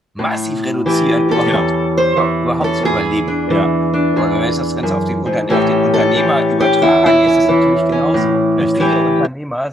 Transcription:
0.19 A2
0.86 E3 G4
1.29 C#4 A4
1.52 E2
1.97 C5
2.17 E3
2.61 C#4 A4
2.83 E2 G#4
3.28 D4
3.50 E3
3.94 D4
4.16 E2 G#4
4.83 F#2
5.26 G#2
5.49 A2 E3 C#4 G4 A4
5.94 A4
6.16 E3 G4
6.60 C#4 G4
6.82 E2 E4
7.06 E4
7.27 C#4
7.49 E3
7.92 C#4
8.14 A2
8.80 E3 G4

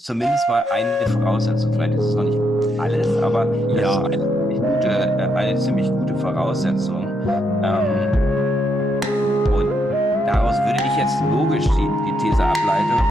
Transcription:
0.21 F5
0.65 C#5
1.06 A#2 D#3 G#3 A#3 C#4 D#4 G#4 C5
1.29 G#3
1.51 C#4
1.73 D#4
1.96 C#4 G#4
2.18 G#3
2.40 C#4
2.62 D#4
2.84 A#2 A#4
3.06 G#3
3.28 C#4
3.50 D#4 B4
3.72 C#3 E3 G#3 E4 A#4 B4
3.80 B4
3.94 G#3
4.16 B3 C#5
4.38 E4
4.59 C3 D#3 A#3 C4 D4 A#4
4.63 C5 D#5
4.68 D#4
4.82 G3
5.04 A#3
5.26 D#4
5.49 A#3
5.71 G3
5.92 A#3
6.15 D#4
6.37 C3
6.59 G3
6.81 A#3
7.03 D#4
7.24 G#2 C3 G#3 F#4 B4 F5
7.33 D#5
7.47 F#3
7.72 C#5
7.91 D#4
8.11 C#3 G#3 F4, kick
8.15 G#4
8.36 G#3
8.79 F4
9.01 C4 G#4, finger snap
9.24 G#3
9.46 C4, kick
9.68 F4 C5
9.90 C#3 D#5
10.12 G#3 E5
10.26 F5
10.34 C4, kick
10.56 F4
10.78 C4 G#5, finger snap
11.00 G#3
11.20 D#3 G#3 C#4 D#4 F4
11.24 G#4
11.44 F4
11.66 D#3 B5, kick
11.72 A#5
11.88 G#3
12.10 C#4
12.32 F4, kick
12.54 C#4, finger snap
12.76 G#3
12.98 C#4, kick

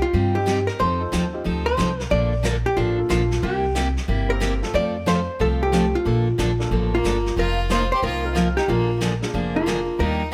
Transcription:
0.02 F4
0.13 G2 C3 G3 C4 D#4 G4, brush sweep
0.35 G3 C4 D#4 G4
0.46 C3 G3 C4 D#4 G4, snare, hi-hat pedal
0.67 A#4, snare
0.79 F2 F3 C4 D#4 A4 C5, brush sweep
1.00 C4 D#4 F4 A4
1.12 D#2 F3 C4 D#4 A4, snare, hi-hat pedal
1.33 C4 D#4 F4 G4
1.44 D2 F3 C4 D#4 A4, brush sweep
1.66 C5
1.77 C2 F3 C4 D#4 A4, snare, hi-hat pedal
2.00 snare
2.10 A#1 D3 F3 A#3 D4 A4 D5, brush sweep
2.43 D3 F3 A#3 D4 A4 A#4, snare, hi-hat pedal
2.66 G4
2.77 A1 D3 F3 A#3 D4 F4 A4, brush sweep
2.97 A#3 D4 F4 A4
3.09 A#1 D3 F3 A#3 D4 F4 A4, snare, hi-hat pedal
3.31 snare
3.42 C2 C3 G3 A#3 E4 G4, brush sweep
3.75 C3 G3 A#3 E4 G4, snare, hi-hat pedal
3.97 snare
4.08 G1 C3 G3 A#3 E4 G4, brush sweep
4.29 A#3 C4 E4 G4 A#4
4.40 C3 G3 A#3 E4 G4, snare, hi-hat pedal
4.62 A3 C4 F4 A4, snare
4.74 F2 F3 A3 C4 F4 A4 D5, brush sweep
5.06 F3 A3 C4 F4 A4 C5, snare, hi-hat pedal
5.39 C2 F3 A3 C4 F4 A4, brush sweep
5.61 A3 C4 F4 G4 A4
5.72 F3 A3 C4 F4 A4, snare, hi-hat pedal
5.95 F4
6.05 A#1 D3 F3 A#3 D4 F4 A4, brush sweep
6.38 A#1 D3 F3 A#3 D4 A4, snare, hi-hat pedal
6.59 A#3 D4 F4 A4, snare
6.71 A1 D3 F3 A#3 D4 A4, brush sweep
6.94 A#3 F4
7.04 G1 D3 F3 A#3 D4 A4, snare, hi-hat pedal
7.26 snare
7.37 F1 F3 A#3 D#4 F4 A#4, brush sweep
7.70 F3 A#3 D#4 F4 A#4 C5, snare, hi-hat pedal
7.92 G4 C5
8.02 C2 F3 A#3 D#4 F4 A#4, brush sweep
8.24 C4 D#4 F4 A#4
8.35 F3 A#3 D#4 F4 A#4, snare, hi-hat pedal
8.57 D#4 G4, snare
8.68 A#1 D3 F3 A#3 D4 F4 G#4, brush sweep
9.01 D3 F3 A#3 D4 G#4, snare, hi-hat pedal
9.22 A#3 D4 F4 G#4, snare
9.34 F1 D3 F3 A#3 D4 G#4, brush sweep
9.55 A#3 D4 F4 G#4
9.66 D3 F3 A#3 D4 G#4, snare, hi-hat pedal
9.99 D#2 D#3 G3 A#3 D4 D#4 G4 A#4, brush sweep

